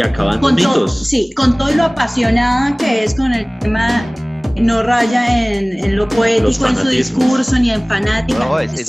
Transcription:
<<
  \new Staff \with { instrumentName = "Fingered electric bass" } { \clef bass \time 4/4 \tempo 4 = 109 r16 e16 e,8 r4. g,,8 a,,8 b,,8 | b,,16 r16 b,,8 r4 b,,8 r16 fis,8 dis,16 dis,8 | r16 b,16 b,,8 r4. b,,4 a,,8~ | a,,8 a,,8 r4 a,,8 r16 e,8 dis,16 dis,8 | }
  \new DrumStaff \with { instrumentName = "Drums" } \drummode { \time 4/4 <hh bd>16 sn16 hh8 <hh sn>8 <hh bd>8 hh8 <hh bd>8 <hh sn>8 hh8 | <hh bd>8 hh8 <hh sn>8 <hh bd>8 hh8 <hh bd>8 <hh sn>8 hh8 | <hh bd>8 hh8 <hh sn>8 <hh bd>8 hh8 <hh bd>8 <hh sn>8 <hh bd>8 | hh16 sn16 hh8 <hh sn>8 <hh bd>8 hh8 <hh bd>8 <hh sn>8 hh8 | }
>>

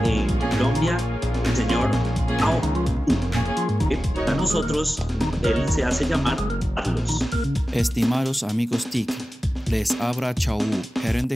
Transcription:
<<
  \new Staff \with { instrumentName = "Analog synth pad" } { \time 4/4 \key ees \minor \tempo 4 = 128 <bes f' aes' des''>1~ | <bes f' aes' des''>1 | r1 | r1 |
r1 | r1 | }
  \new Staff \with { instrumentName = "String section" } { \time 4/4 \key ees \minor r8. <bes des' f' aes'>16 r2 r8 <bes des' f' aes'>16 r16 | r8. <bes des' f' aes'>16 r2 <bes des' f' aes'>16 <bes des' f' aes'>16 r8 | r8. <ees' ges' bes' des''>16 r2 r8 <ees' ges' bes' des''>16 r16 | r1 |
r1 | r1 | }
  \new Staff \with { instrumentName = "Tonewheel organ" } { \clef bass \time 4/4 \key ees \minor bes,16 r8. aes,16 bes,16 ees16 f16 r4 bes,16 r16 f16 aes,16 | bes,16 r8. aes,16 bes,16 ees16 f16 r4 bes,16 r16 f16 aes,16 | ees16 r8. des16 ees16 aes16 bes16 r4 ees16 r16 bes16 des16 | ees16 r8. des16 ees16 aes16 bes16 r4 ees16 r16 bes16 des16 |
r1 | r1 | }
  \new Staff \with { instrumentName = "Analog synth bass" } { \clef bass \time 4/4 \key ees \minor bes,,2~ bes,,8 bes,,4. | bes,,4. des,4 f,,4 r8 | ees,,2~ ees,,8 ees,,4. | ees,,4. ges,,4 bes,,4 r8 |
r1 | r1 | }
  \new DrumStaff \with { instrumentName = "Drums" } \drummode { \time 4/4 <hh bd>16 sn16 <hh bd>16 hh16 <hc hh sn>16 <hh sn>16 hh16 hh16 hh8 hh16 <hh sn>16 <hc hh sn>16 <hh sn>16 <hh sn>16 hh16 | <hh sn>16 <hh sn>16 <hh bd>16 hh16 <hc hh sn>16 <hh sn>16 hh16 hh16 <hh bd>8 <hh sn>16 <hh sn>16 <hc hh>16 hh16 hh16 hh16 | <hh bd>16 sn16 <hh bd>16 hh16 <hh sn>16 <hh sn>16 hh16 hh16 hh8 hh16 <hh sn>16 <hh sn>16 <hh sn>16 <hh bd>16 hh16 | <hh bd>16 sn16 <hh sn>16 <hh sn>16 <hh sn>16 <hh sn>16 hh16 hh16 <hh bd>8 hh16 <hh sn>16 hh16 <hh sn>16 <hh hho bd>16 hh16 |
<hh bd>16 sn16 <hh bd>16 hh16 <hh sn>16 <hh sn>16 hh16 hh16 hh8 <hh sn>16 <hh sn>16 hh16 <hh sn>16 <hh sn>16 hh16 | <hh bd>16 sn16 <hh bd>16 hh16 <hh sn>16 <hh sn>16 hh16 hh16 <hh bd>16 hh16 <hh sn>16 <hh sn>16 hh16 <hh sn>16 <hh hho bd>16 hh16 | }
>>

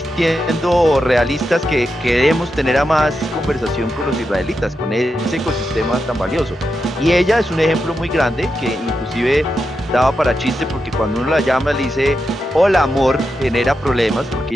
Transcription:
<<
  \new Staff \with { instrumentName = "Upright piano" } { \time 4/4 \key g \lydian \tempo 4 = 132 << { r1 | r1 | r4 <d' bes'>8 <fis' d''>4 r4. | r1 |
r2 <a' fis''>8 <cis'' a''>16 fis''16 <a' cis'' fis''>4 | r1 | r1 | r2 <b' g''>8 <a' fis''>8 <fis' d''>4 | } \\ { <fis' a' d''>8 r16 <fis' a' d''>8. r16 <fis' a' d''>8 r16 <fis' a' d''>8 r16 <fis' a' d''>16 <e' fis' a' cis'' fis''>8~ | <e' fis' a' cis'' fis''>8 r16 <e' fis' a' cis'' a''>8. r16 <e' fis' a' cis'' fis''>8 r16 <e' fis' a' cis'' e''>8 r16 <e' fis' a' cis'' fis''>8 r16 | <g' bes' d''>8 r16 <g' bes' d''>16 r4. <fis' a' d''>8 r16 <fis' a' d''>8 r16 | <g' b' d''>8 r16 <g' b' d''>8. r16 <g' b' e''>8 r16 <g' b' d''>8 r16 <g' b' d''>16 <fis' a' d''>8~ |
<fis' a' d''>8 r16 <fis' a' d''>8. r16 <fis' a' d''>8 r4 r16 <e' fis' a' b' cis'' fis''>8~ | <e' fis' a' b' cis'' fis''>8 r16 <e' fis' a' cis'' fis''>8. r16 <e' fis' a' cis'' fis''>8 r16 <e' fis' a' cis'' fis''>8 r16 <e' fis' a' cis'' fis''>8 r16 | <g' bes' d''>8 r16 <g' bes' d''>8. r16 <g' bes' d''>8 r16 <g' bes' d''>8 r16 <g' bes' e''>8 r16 | <g' b' d''>8 r16 <g' b' e''>8. r16 <g' b' d''>16 r4. <fis' a' d''>8 | } >> }
  \new Staff \with { instrumentName = "Fingered electric bass" } { \clef bass \time 4/4 \key g \lydian d,8 a,,4 fis,,8 a,,8 g,,8. r16 a,,16 gis,,16 | a,,8 e,8 cis,8 a,,8 a,,8 b,,8 a,,8 fis,,8 | g,,8 d,4 d,8 d8 b,8 r16 a,16 f,,16 fis,,16 | g,,8 d,8 b,,8 g,,8 g,,8 a,,8 b,,8 d,8 |
d,8 a,,4 cis,8 b,,8 a,,8. r16 a,,16 gis,,16 | a,,8 e,8 cis,8 a,,8 a,,8 b,,8 cis,8 fis,,8 | g,,8 d,4 g,,8 bes,,8 a,,8. r16 g,,16 fis,,16 | g,,8 d,8 b,,8 g,,8 g,,8 a,,8 b,,8 d,8 | }
  \new DrumStaff \with { instrumentName = "Drums" } \drummode { \time 4/4 cymr8 cymr8 <cymr sn>8 <bd cymr sn>16 sn16 <bd cymr>8 <bd cymr>16 <cymr sn>16 <cymr sn>16 cymr16 <hho bd cymr>8 | <hhp cymr>8 <bd cymr>8 <cymr sn>8 <bd cymr sn>16 sn16 <bd cymr>8 <bd cymr>16 <cymr sn>16 <cymr sn>16 cymr16 <hho bd cymr>8 | <hhp bd cymr>8 cymr8 <cymr sn>8 <bd cymr sn>16 sn16 bd4 r8 sn16 sn16 | <cymc bd>8 <bd cymr>8 <cymr sn>8 <bd cymr sn>16 sn16 <bd cymr>8 <bd cymr>16 <cymr sn>16 <cymr sn>16 cymr16 <hho bd cymr>8 |
<hhp cymr>8 cymr8 <cymr sn>8 <bd cymr>16 sn16 <bd cymr>8 <bd cymr>16 <cymr sn>16 <cymr sn>16 cymr16 <bd cymr>8 | cymr8 <bd cymr>8 <cymr sn>8 <bd cymr sn>8 <bd cymr>8 <bd cymr>16 cymr16 <cymr sn>16 cymr16 <bd cymr>8 | <bd cymr>8 cymr8 <cymr sn>8 <bd cymr>16 sn16 <bd cymr>8 <bd cymr>16 <cymr sn>16 <cymr sn>16 cymr16 cymr8 | <bd cymr>8 <bd cymr>8 <cymr sn>8 <bd cymr sn>16 sn16 <bd cymr>8 <bd cymr>16 sn16 <cymr sn>16 cymr16 <bd cymr>8 | }
>>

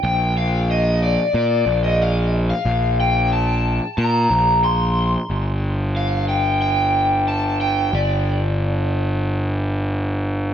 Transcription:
<<
  \new Staff \with { instrumentName = "Overdriven electric guitar" } { \time 4/4 \key g \minor \tempo 4 = 91 g''8 f''8 ees''8 d''8 d''8. ees''16 f''8. f''16~ | f''8 g''8 a''4 bes''4 c'''8. r16 | r4 f''8 g''8 g''4 a''8 g''8 | d''2. r4 | }
  \new Staff \with { instrumentName = "Picked electric bass" } { \clef bass \time 4/4 \key g \minor bes,,2 bes,8 bes,,4. | bes,,2 bes,8 bes,,4. | g,,1 | g,,1 | }
>>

